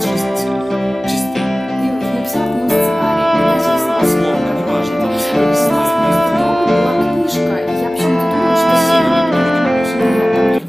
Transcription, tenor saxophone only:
X:1
M:4/4
L:1/8
Q:1/4=90
K:Dm
V:1 name="Tenor saxophone"
G,4 z4 | E4 D C D C | D E2 F3 z2 | E4 D C A,2 |]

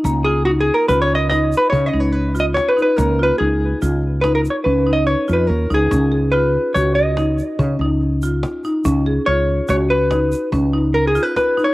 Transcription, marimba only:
X:1
M:7/4
L:1/8
Q:1/4=143
K:Dbmix
V:1 name="Marimba"
B, F E2 F2 E2 D E2 F2 E | B, F E2 F2 E2 D E2 F2 E | D A F2 G2 E2 D E2 F2 E | D A F2 G2 E2 D E2 F2 E |]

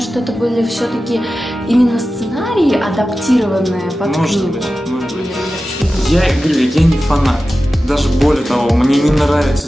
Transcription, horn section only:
X:1
M:4/4
L:1/16
Q:"Swing 16ths" 1/4=125
K:Fm
V:1 name="Horn section"
z6 [G,B,EB]2 z [G,B,EB] [G,B,EB]2 [G,B,EB] z3 | z6 [G,B,EB] z3 [G,B,EB]2 z4 | z6 [G,B,EB]2 z [G,B,EB] z2 [G,B,EB] [G,B,EB] z2 | z16 |
z16 |]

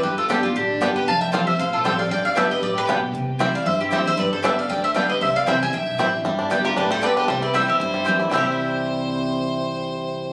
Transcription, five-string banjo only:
X:1
M:4/4
L:1/8
Q:"Swing" 1/4=232
K:C
V:1 name="Five-string banjo"
z2 [G,B,D] z3 [G,B,D] z | z2 [G,CF] z3 [G,CF] z | z2 [G,B,D] z3 [G,B,D] z | z2 [G,CE] z3 [G,CE] z |
z2 [G,B,D] z3 [G,B,D] z | z2 [G,CE] z3 [G,CE] z | G, D G, G D G, D, D | G, E G, G E G, E, E |
[G,CEG]8- | [G,CEG]8 |]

